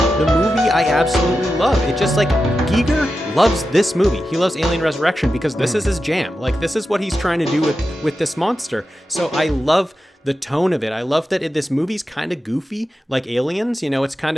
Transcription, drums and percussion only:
0.00 kick, snare, clap, closed hi-hat
0.28 kick, closed hi-hat
0.43 closed hi-hat
0.57 closed hi-hat
0.86 closed hi-hat
1.15 kick, snare, clap, closed hi-hat
1.43 closed hi-hat
1.73 kick, snare
2.01 high tom
2.30 kick, mid tom
2.45 mid tom
2.59 floor tom
2.73 floor tom
2.87 kick, crash
3.17 closed hi-hat
3.46 kick, snare, clap, closed hi-hat
3.75 closed hi-hat
4.04 kick, closed hi-hat
4.34 closed hi-hat
4.63 kick, snare, clap, closed hi-hat
4.93 closed hi-hat
5.24 kick
5.85 kick
6.48 kick
7.12 kick, snare
7.45 snare
7.62 snare
7.79 kick, ride
9.15 snare
9.32 snare
9.49 kick

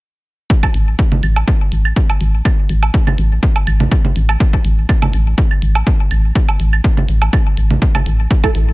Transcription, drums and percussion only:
0.50 kick
0.63 kick, claves, low woodblock
0.74 closed hi-hat
0.99 kick
1.12 low conga
1.23 closed hi-hat, claves
1.36 low woodblock
1.48 kick
1.72 closed hi-hat
1.85 claves
1.96 kick
2.10 low woodblock
2.21 closed hi-hat
2.45 kick, claves
2.69 closed hi-hat
2.83 low woodblock
2.94 kick
3.07 low conga, claves
3.18 closed hi-hat
3.43 kick
3.56 low woodblock
3.67 closed hi-hat, claves
3.80 low conga
3.92 kick
4.05 low conga
4.16 closed hi-hat
4.29 claves, low woodblock
4.40 kick
4.53 kick
4.65 closed hi-hat
4.89 kick, claves
5.02 low conga, low woodblock
5.13 closed hi-hat
5.38 kick
5.51 claves
5.62 closed hi-hat
5.75 low woodblock
5.87 kick
6.11 closed hi-hat, claves
6.35 kick
6.49 low woodblock
6.60 closed hi-hat
6.73 claves
6.84 kick
6.97 low conga
7.09 closed hi-hat
7.22 low woodblock
7.33 kick, claves
7.57 closed hi-hat
7.71 low conga
7.82 kick
7.95 low conga, claves, low woodblock
8.06 closed hi-hat
8.31 kick
8.44 kick, claves, low woodblock
8.55 closed hi-hat

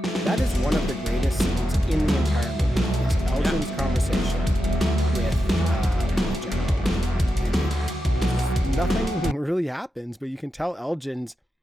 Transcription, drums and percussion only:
0.04 snare
0.15 snare
0.27 snare
0.37 kick, closed hi-hat, crash, ride
0.46 closed hi-hat
0.55 closed hi-hat, ride
0.63 closed hi-hat, ride
0.72 snare, closed hi-hat, ride
0.81 snare
0.88 open hi-hat, ride
0.98 snare
1.06 closed hi-hat, ride
1.15 snare
1.23 kick, closed hi-hat, ride
1.31 ride
1.40 snare, closed hi-hat, ride
1.49 closed hi-hat
1.56 open hi-hat, ride
1.74 kick, closed hi-hat, ride
1.83 closed hi-hat, ride
1.91 closed hi-hat, ride
2.00 closed hi-hat
2.08 snare, closed hi-hat, ride
2.25 open hi-hat
2.42 closed hi-hat, ride
2.59 kick, closed hi-hat, ride
2.68 snare
2.76 snare, closed hi-hat, ride
2.85 closed hi-hat
2.94 open hi-hat, ride
3.10 kick, closed hi-hat, ride
3.19 closed hi-hat
3.28 closed hi-hat, ride
3.36 closed hi-hat, ride
3.45 snare, closed hi-hat, ride
3.53 snare
3.62 open hi-hat, ride
3.70 snare
3.79 closed hi-hat, ride
3.88 snare
3.96 kick, closed hi-hat, ride
4.04 ride
4.13 snare, closed hi-hat, ride
4.21 closed hi-hat
4.30 open hi-hat, ride
4.46 kick, closed hi-hat, ride
4.55 closed hi-hat, ride
4.64 closed hi-hat, ride
4.73 closed hi-hat
4.81 snare, closed hi-hat, ride
4.98 open hi-hat
5.15 closed hi-hat, ride
5.32 kick, closed hi-hat, ride
5.49 snare, closed hi-hat, ride
5.58 closed hi-hat, ride
5.66 open hi-hat
5.75 ride
5.83 kick, closed hi-hat, ride
5.92 closed hi-hat
6.00 closed hi-hat, ride
6.09 closed hi-hat, ride
6.17 snare, closed hi-hat, ride
6.27 snare
6.35 open hi-hat, ride
6.42 snare
6.52 closed hi-hat, ride
6.59 snare
6.68 kick, closed hi-hat, ride
6.77 ride
6.86 snare, closed hi-hat, ride
6.94 closed hi-hat
7.03 open hi-hat, ride
7.20 kick, closed hi-hat, ride
7.27 closed hi-hat, ride
7.37 closed hi-hat, ride
7.45 closed hi-hat
7.53 snare, closed hi-hat, ride
7.70 open hi-hat
7.88 closed hi-hat, ride
8.05 kick, closed hi-hat, ride
8.14 snare
8.21 snare, closed hi-hat, ride
8.31 closed hi-hat
8.39 open hi-hat, ride
8.56 kick, closed hi-hat, ride
8.65 closed hi-hat
8.73 closed hi-hat, ride
8.82 closed hi-hat, ride
8.90 snare, closed hi-hat, ride
8.98 snare
9.07 open hi-hat, ride
9.16 snare
9.24 closed hi-hat, ride

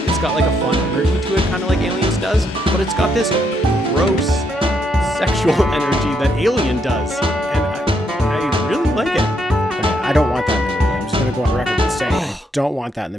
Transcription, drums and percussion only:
0.07 kick, snare, ride
0.28 snare, ride
0.40 kick, ride
0.60 ride
0.72 snare, ride
0.93 ride
1.05 kick, snare, ride
1.25 snare, ride
1.37 kick, snare, ride
1.57 ride
1.69 kick, ride
1.89 snare, ride
2.02 snare, ride
2.22 ride
2.34 kick, snare, ride
2.54 snare, ride
2.66 kick, snare, ride
2.87 snare, ride
2.98 kick, ride
3.19 snare, ride
3.31 snare, ride
3.51 ride
3.64 kick, snare, ride
3.84 snare, ride
3.96 kick, snare
4.07 mid tom
4.18 floor tom
4.28 kick, crash
4.49 closed hi-hat
4.61 snare, closed hi-hat
4.82 closed hi-hat
4.94 kick, closed hi-hat
5.14 closed hi-hat
5.27 kick, snare, closed hi-hat
5.47 snare, closed hi-hat
5.59 kick, closed hi-hat
5.79 snare, closed hi-hat
5.92 snare, closed hi-hat
6.12 closed hi-hat
6.24 kick, snare, closed hi-hat
6.44 closed hi-hat
6.57 kick, snare, closed hi-hat
6.77 closed hi-hat
6.89 kick, closed hi-hat
7.10 closed hi-hat
7.22 snare, closed hi-hat
7.42 closed hi-hat
7.54 kick, snare, closed hi-hat
7.75 closed hi-hat
7.87 kick, snare, closed hi-hat
8.08 snare, closed hi-hat
8.20 kick, closed hi-hat
8.40 closed hi-hat
8.52 snare, closed hi-hat
8.73 closed hi-hat
8.85 kick, closed hi-hat
9.05 closed hi-hat
9.18 kick, snare, closed hi-hat
9.38 closed hi-hat
9.50 kick, closed hi-hat
9.71 snare, closed hi-hat
9.83 snare, closed hi-hat
10.03 closed hi-hat
10.15 kick, closed hi-hat
10.36 closed hi-hat
10.48 kick, snare, closed hi-hat
10.68 snare, closed hi-hat
10.80 kick, closed hi-hat
11.01 closed hi-hat
11.13 snare, closed hi-hat
11.34 closed hi-hat
11.45 kick, snare, closed hi-hat
11.66 snare, closed hi-hat
11.78 kick, snare, closed hi-hat
11.98 closed hi-hat
12.10 kick, closed hi-hat

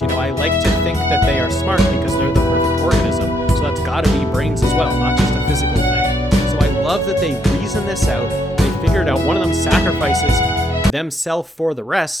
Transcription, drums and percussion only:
0.09 closed hi-hat
0.37 closed hi-hat
0.51 closed hi-hat
0.65 kick, snare, clap, closed hi-hat
0.94 closed hi-hat, floor tom
1.22 kick, closed hi-hat
1.51 closed hi-hat
1.79 kick, snare, clap, closed hi-hat
2.07 closed hi-hat, floor tom
2.22 floor tom
2.35 kick, closed hi-hat
2.64 closed hi-hat
2.78 closed hi-hat
2.92 kick, snare, clap, closed hi-hat
3.21 closed hi-hat, floor tom
3.49 kick, closed hi-hat
3.77 closed hi-hat
4.05 kick, snare, clap, closed hi-hat
4.34 closed hi-hat, floor tom
4.48 floor tom
4.62 kick, closed hi-hat
4.90 closed hi-hat
5.18 kick, snare, clap, closed hi-hat
5.48 closed hi-hat, floor tom
5.76 kick, closed hi-hat
6.04 closed hi-hat
6.32 kick, snare, clap, closed hi-hat
6.61 kick, snare, closed hi-hat, floor tom
6.89 closed hi-hat
7.17 closed hi-hat
7.31 closed hi-hat
7.45 kick, snare, clap, closed hi-hat
7.74 closed hi-hat, floor tom
8.02 kick, closed hi-hat
8.30 closed hi-hat
8.59 kick, snare, clap, closed hi-hat
8.87 kick, closed hi-hat, floor tom
9.16 closed hi-hat
9.44 closed hi-hat
9.58 closed hi-hat
9.72 kick, snare, clap, closed hi-hat
10.00 closed hi-hat, floor tom
10.29 kick, closed hi-hat
10.43 closed hi-hat
10.57 closed hi-hat
10.85 kick, snare, clap, closed hi-hat

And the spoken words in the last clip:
You know, I like to think that they are smart because they're the perfect organism. So that's got to be brains as well, not just a physical thing. So I love that they reason this out. They figured out one of them sacrifices themselves for the rest.